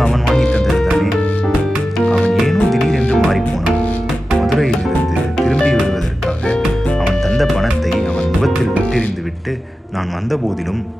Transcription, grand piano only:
Already playing: C4 F#4 A4
0.26 D4 D#4 A#4
0.90 D4 D#4 A#4
1.43 D4 D#4 G4
1.96 A#3 F4 A#4
2.60 A#3 F4 A4
3.12 A#3 F4 A4
3.66 A#3 F4 A4
4.30 A#3 F4 G4 C5
4.52 D5
4.74 F#5
4.84 C4 F#4 A4
4.95 A5
5.16 F#5
5.37 C4 F4 G4
6.42 C4 F4 G4
6.85 C4 F4 A4
7.91 C4 F#4 A#4
8.13 C4 F#4 A#4
8.44 C4 F#4 A#4
8.66 C4 F#4 A#4
8.77 A#3 F4 A4

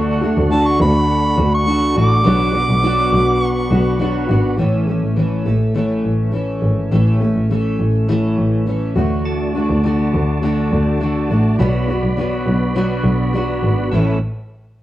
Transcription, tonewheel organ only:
Already playing: D4 F#4 A4 F#5
2.26 F#4 B4
9.26 F#4 A4 D5 A5
11.59 B4 B5
13.91 A3 A4 C#5 E5

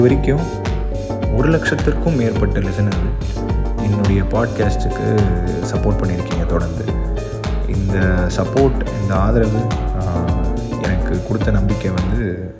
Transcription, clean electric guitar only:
0.09 F4 G4 A#4
0.38 F4 G4 A#4
1.22 F4 G4 A#4
1.66 F4 G4 A#4
1.94 muted clean electric guitar stroke
2.36 F4 G4 A#4
2.64 F4 G4 C5
3.49 F4 G4 A#4
3.92 F4 G4 C5
4.21 muted clean electric guitar stroke
4.62 G4 A4 C5
4.90 G4 A4 C5
5.75 G4 A4 D#5
6.19 G4 A4 C5
6.47 muted clean electric guitar stroke
6.88 G4 A4 C5
7.16 G4 A4 D#5
8.01 G4 A4 C5
8.45 G4 A4 C5
8.74 muted clean electric guitar stroke
8.86 D4 A4 C5
9.43 D4 A4 C5
10.28 D4 A4 C5
10.71 D4 A4 C5
10.99 muted clean electric guitar stroke
11.41 D4 A4 C5
11.69 D4 A4 C5

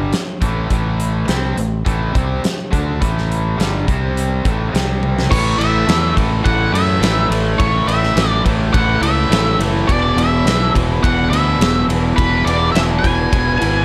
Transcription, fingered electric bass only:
Already playing: G1
0.13 muted fingered electric bass stroke
0.42 A1
0.70 A1
1.28 C2
1.58 A1
1.86 A1
2.15 C2
2.45 muted fingered electric bass stroke
2.73 D2
3.01 A1
3.59 G1
3.88 C2
4.45 A1
4.74 C2
5.32 A1
5.59 A1
5.88 E2
6.17 A1
6.46 A1
6.73 F#2
7.01 A1
7.30 A1
7.60 A1
7.86 A1
8.16 A1
8.45 A1
8.74 A1
9.01 C#2
9.30 A1
9.59 F#1
9.89 E1
10.16 E1
10.44 B1
10.75 E1
11.04 E1
11.31 D2
11.59 E1
11.88 E1
12.18 E1
12.46 E1
12.75 E1
13.04 E1
13.33 E1
13.62 G#1

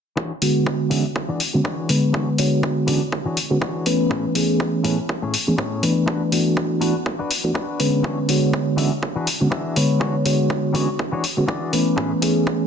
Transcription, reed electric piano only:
0.42 D3 G#3 B3 F#4
0.91 D3 G#3 B3 C#4 F#4
1.54 D3 G#3 B3 C#4 F#4
1.89 D3 G#3 B3 B4
2.38 D3 G#3 B3 F#4 C#5
2.88 D3 G#3 B3 C#4 F#4
3.50 D3 G#3 B3 C#4 F#4
3.86 E3 A3 B3 C#4 B4
4.35 E3 A3 B3 C#4 G#4
4.84 E3 A3 B3 C#4 G#4
5.47 E3 A3 B3 C#4 G#4
5.83 E3 A3 B3 D4 B4
6.32 E3 A3 B3 D4 F#4
6.81 E3 A3 B3 D4 F#4
7.44 E3 A3 B3 D4 F#4
7.79 D3 G#3 B3 C#4 B4
8.29 D3 G#3 B3 F#4 C#5
8.78 D3 G#3 B3 C#4 F#4
9.40 D3 G#3 B3 C#4 F#4
9.76 D3 G#3 B3 B4 C#5
10.25 D3 G#3 B3 F#4 C#5
10.74 D3 G#3 B3 C#4 F#4
11.37 D3 G#3 B3 C#4 F#4
11.73 E3 A3 B3 C#4 B4
12.22 E3 A3 B3 C#4 G#4

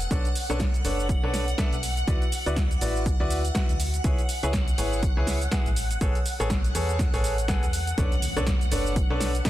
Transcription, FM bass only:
0.11 B1
0.50 B1
0.85 F#1
1.23 B1
1.73 B1
2.08 D2
2.46 D2
2.81 A1
3.20 D2
3.69 D2
4.04 C#2
4.43 C#2
4.78 G#1
5.17 C#2
5.66 A1
6.01 A1
6.40 A1
6.75 E2
7.14 A1
7.63 E2
7.98 B1
8.37 B1
8.72 F#1
9.10 B1

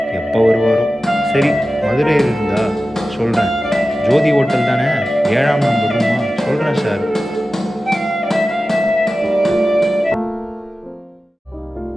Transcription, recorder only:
0.03 D5
0.10 E5
0.19 D5
0.27 E5
0.35 D5
0.43 E5
0.54 D5
1.05 F5
1.34 D5
1.44 E5
1.62 D5
1.81 C5
2.00 A#4
2.20 A4
3.36 F5
3.63 D5
3.71 E5
3.90 D5
4.09 E5
4.46 F5
4.84 E5
5.02 D5
5.22 D5
5.41 D5
5.46 E5
5.51 D5
5.60 F5
5.90 D5
6.00 E5
6.19 D5
6.38 C5
6.56 A#4
6.75 A4
6.84 A#4
6.92 A4
7.01 A#4
7.08 A4
7.85 G5
7.94 F5
8.23 D5
8.31 E5
8.49 F5
8.69 E5
9.06 D5
10.03 E5

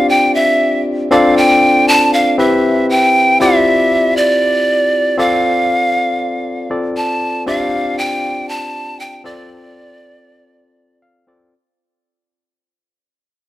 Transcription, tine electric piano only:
Already playing: C4 D4 F4 G4 D5
1.11 C4 D4 F4 A4 D5
2.38 C4 E4 G4 B4 E5
3.40 C4 E4 F4 G4 D5
5.17 C4 F4 A4 D5
6.70 C4 F4 A4 D5
7.46 C4 D4 F4 G4 D5
9.24 C4 F4 A4 D5
11.02 F5
11.27 C4 F4 A4 D5

